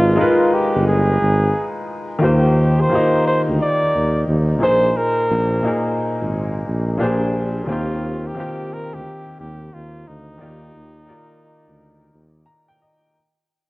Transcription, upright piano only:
Already playing: G#3 D#4 F4 A#4 B4
0.15 G#3 D#4 F4 A#4
0.21 B4
2.19 D#3 A#3 F4 G4
2.24 C5
2.89 D#3 A#3 F4
2.93 D#4 G4
4.59 A#2 A#3 D#4 G#4
4.64 C5
5.62 A#2 A#3 D#4 G#4
5.67 A#4
6.97 A#2 A#3 D4 G4
7.02 G#4 C5
7.66 D#3 A#3 C4
7.70 F4 G4
8.35 D#3 A#3 C4
8.39 F4 G4
10.38 D#3 A#3 D5
10.42 F4 G4
11.06 A#3 D#4 D5
11.10 F4 A#4
12.46 A#5
12.68 G5
12.82 D#5

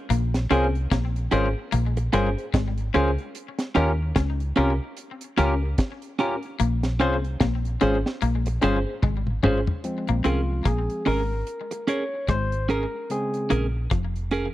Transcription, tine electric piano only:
0.51 C#4 F4 G#4 C5
1.32 C#4 F4 G#4 C5
2.13 C#4 F4 G#4 C5
2.38 G#4 C5
2.94 C#4 F4 G#4 C5
3.75 C#4 F4 G4 A#4
4.57 C#4 F4 G4 A#4
5.38 C#4 F4 G4 A#4
5.62 G4 A#4
6.19 C#4 F4 G4 A#4
7.00 C#4 F4 G#4 C5
7.81 C#4 F4 G#4 C5
8.61 C#4 F4 G#4 C5
8.86 G#4 C5
9.43 C#4 F4 G#4 C5
9.84 F3 G#3 C4
10.25 F4
10.67 G#4
11.07 A#4
11.89 C#5
12.30 C5
12.71 A#4
13.10 C#3 G#3 C4 G#4

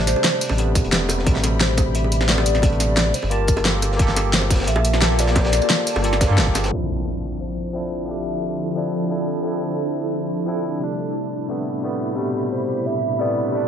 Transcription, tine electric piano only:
Already playing: C3 G3 A3 D4
0.57 C3 G3 A3 B3
0.91 C3 G3 A3 B3
1.24 C3 G3 A3
1.29 B2
2.27 C3 G3 A3 B3
2.60 C3 G3 A3
2.66 D4
3.30 A#3 F4 G4 A5
3.64 A#3 F4 G4 A4
3.97 A#3 F4 G4
4.02 A4
5.00 A#3 F4 G4 A4
5.33 A#3 F4 G4
5.38 C5
6.03 A#3 F4 G4 A4
6.27 A#3 F4 G4
6.32 A4
6.69 F3 C4 D4
6.75 E4
7.73 F3 C4 D4 E4
8.06 F3 C4 D4
8.11 G4
8.75 F3 C4 D4 E4
9.09 F3 C4 D4 E4
9.42 F3 C4 D4
9.47 E4
10.46 F3 C4 D4 E4
10.79 C3 G3 A3
10.84 D4
11.48 C3 G3 A3 B3
11.82 C3 G3 A3 B3
12.15 C3 G3 A3
12.20 B2
13.18 C3 G3 A3 B3
13.51 C3 G3 A3
13.57 D4

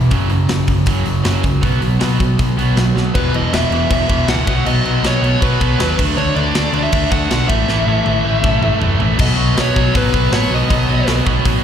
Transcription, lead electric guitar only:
3.15 B4
3.35 D#5
3.54 E5
3.91 E5
4.29 F#5
4.66 D#5
5.06 C#5
5.43 B4
6.17 C#5
6.35 D5
6.83 E5
7.11 F#5
7.48 E5
9.21 D#5
9.60 C#5
9.97 B4
10.33 C#5
10.54 D#5

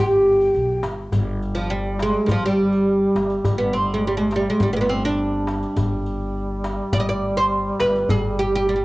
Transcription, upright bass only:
Already playing: G1
0.54 B1
0.83 G1
1.12 G1
2.28 G1
3.15 G1
3.44 G1
4.60 G1
5.76 G1
6.93 G1
7.81 G1
8.09 G1

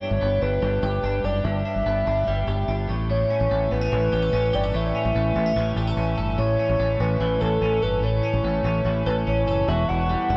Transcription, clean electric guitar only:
Already playing: G2 G3 G4
0.01 D4
0.21 B3
0.42 D4
0.62 G3
0.83 G4
1.04 D4
1.25 G4
1.45 G2
1.65 D4
1.86 B3
2.07 D4
2.28 G3
2.48 G4
2.68 D4
2.89 A2
3.10 A2
3.30 C#4
3.51 A3
3.71 B3
3.81 C#4
3.92 E3
4.13 G4
4.22 A4
4.33 C#4
4.53 G4
4.64 A4
4.74 A2
4.95 C#4
5.15 A3
5.36 B3
5.46 C#4
5.57 E3
5.77 G4
5.87 A4
5.97 C#4
6.18 A4
6.38 A2
6.59 C#4
6.80 A3
7.00 C#4
7.21 E3
7.41 A4
7.62 C#4
7.83 A4
8.03 A2
8.23 C#4
8.44 A3
8.65 C#4
8.86 E3
9.06 A4
9.27 C#4
9.48 A4
9.68 E2 F#4
9.89 E4
10.09 G3
10.30 E4

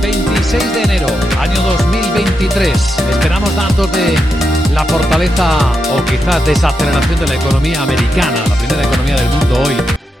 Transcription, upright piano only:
0.26 A#3 D#4 G4 C5
0.37 D#4
0.60 A#3 D#4 G4 D#5
1.08 A#3 F4 G#4 D5
1.22 A#3 F4 G#4 D5
1.79 A#3 F4 G4 D5
1.93 A#3 F4 G4 D5
2.17 A#3 F4 G4 D5
2.98 A#3 D#4 F4 D5
3.12 A#3 D#4 F4 D5
3.94 A#3 D#4 G4 D#5
4.41 A#3 D#4 G4 D#5
4.89 A#3 F4 G#4 D5
5.02 A#3 F4 G#4 D5
5.60 A#3 F4 G4 D5
5.74 A#3 F4 G4 D5
5.98 A#3 F4 G4 D5
6.79 A#3 D#4 F4 D5
6.93 A#3 D#4 F4 D5
7.88 A#3 D#4 G4 C5
7.98 A#3 G4
8.22 A#3 D#4 G4 D#5
8.70 A#3 F4 G#4 D5
8.84 A#3 F4 G#4 D5
9.41 A#3 F4 G4 D5
9.55 A#3 F4 G4 D5
9.79 A#3 F4 G4 D5

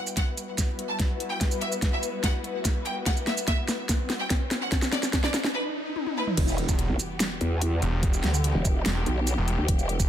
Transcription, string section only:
Already playing: G3 B3 E4 F#4 B4
6.37 E3 G3 B3 F#4 G4

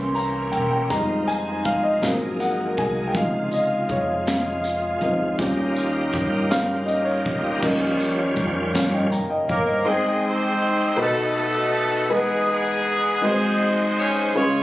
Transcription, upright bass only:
Already playing: C2
0.53 E1
0.90 F2
1.65 G#2
2.02 G#1
2.78 C2
3.15 C#2
3.90 F2
5.02 D2
5.39 D#2
6.13 G2
7.26 D2
7.63 D#2
8.37 F2
8.74 G2
9.11 F#1
9.50 G1

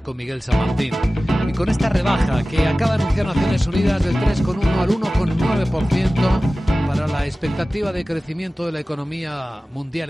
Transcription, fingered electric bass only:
0.52 B1
1.03 A1
1.29 B1
1.67 B1
1.80 B1
2.20 B1
2.31 B1
2.58 F#1
3.09 F#1
3.36 F#1
3.74 F#2
4.00 F#1
4.26 B1
4.64 B1
5.15 A1
5.40 B1
5.79 B1
5.91 B1
6.30 B1
6.42 B1
6.68 F#1
7.19 F#1
7.44 F#1
7.83 F#2
8.08 F#1
8.35 B1

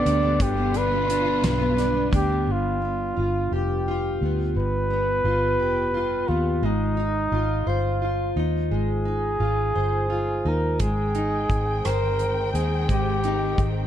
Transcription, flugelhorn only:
Already playing: D5
0.42 G4
0.77 B4
1.45 B4
2.15 G4
2.52 F4
3.55 G4
4.58 B4
6.29 F4
6.65 D#4
7.68 F4
8.72 G#4
10.48 A#4
10.80 G#4
11.86 A#4
12.53 G#4
12.90 G4

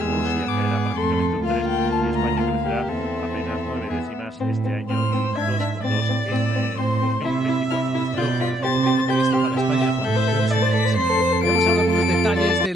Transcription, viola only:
0.01 G#3
0.25 B3
0.97 A3
1.44 A#3
2.39 A#3
2.89 C4
3.90 B3
4.89 C5
5.36 E5
5.83 D5
6.78 C5
7.24 E5
8.17 D5
8.63 C5
9.09 C5
9.57 E5
10.04 E5
10.51 D5
10.97 C5
11.44 A4
12.38 D5

